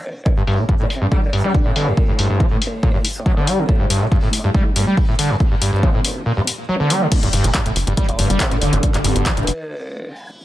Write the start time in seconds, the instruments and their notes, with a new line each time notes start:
0.26 kick
0.37 acid bass G2
0.47 acid bass G2, open hi-hat
0.59 acid bass A#2
0.69 acid bass G2, kick
0.80 acid bass A2
0.90 open hi-hat
1.01 acid bass G2
1.12 acid bass G3, kick
1.33 acid bass G2, open hi-hat
1.44 acid bass G3
1.55 kick
1.66 acid bass A2
1.76 acid bass D3, open hi-hat
1.87 acid bass F#2
1.97 kick
2.09 acid bass G2
2.19 acid bass G2, open hi-hat
2.30 acid bass G2
2.40 acid bass F#3, kick
2.51 acid bass A2
2.62 open hi-hat
2.83 acid bass A#2, kick
2.94 acid bass G2
3.05 open hi-hat
3.26 acid bass F#3, kick
3.37 acid bass D3
3.47 acid bass G3, open hi-hat
3.58 acid bass D3
3.69 kick
3.80 acid bass G2
3.90 acid bass G2, open hi-hat
4.01 acid bass A#2
4.11 acid bass G2, kick
4.23 acid bass A2
4.33 open hi-hat
4.44 acid bass G2
4.54 acid bass G3, kick
4.76 acid bass G2, open hi-hat
4.87 acid bass G3
4.97 kick
5.09 acid bass A2
5.19 acid bass D3, open hi-hat
5.30 acid bass F#2
5.40 kick
5.51 acid bass G2
5.62 acid bass G2, open hi-hat
5.73 acid bass G2
5.83 acid bass F#3, kick
5.94 acid bass A2
6.05 open hi-hat
6.26 acid bass A#2
6.37 acid bass G2
6.47 open hi-hat
6.69 acid bass F#3
6.80 acid bass D3
6.90 acid bass G3, open hi-hat
7.01 acid bass D3
7.12 synth drone G2 D3, kick, closed hi-hat, crash
7.23 analog synth bass G1, acid bass G2, closed hi-hat
7.33 analog synth bass G1, acid bass G2, open hi-hat
7.44 analog synth bass G1, acid bass A#2, closed hi-hat
7.54 acid bass G2, kick, clap, closed hi-hat
7.66 analog synth bass G1, acid bass A2, closed hi-hat
7.76 analog synth bass G1, open hi-hat
7.87 analog synth bass G1, acid bass G2, closed hi-hat
7.97 acid bass G3, kick, closed hi-hat
8.09 analog synth bass G1, closed hi-hat
8.19 analog synth bass G1, acid bass G2, open hi-hat
8.30 analog synth bass G1, acid bass G3, closed hi-hat
8.40 kick, clap, closed hi-hat
8.51 analog synth bass A1, acid bass A2, closed hi-hat
8.62 analog synth bass G1, acid bass D3, open hi-hat
8.73 analog synth bass G1, acid bass F#2, closed hi-hat
8.83 kick, closed hi-hat
8.94 analog synth bass G1, acid bass G2, clap, closed hi-hat
9.04 analog synth bass G1, acid bass G2, open hi-hat
9.16 analog synth bass G1, acid bass G2, closed hi-hat
9.26 acid bass F#3, kick, clap, closed hi-hat
9.37 analog synth bass G1, acid bass A2, closed hi-hat
9.47 analog synth bass G1, open hi-hat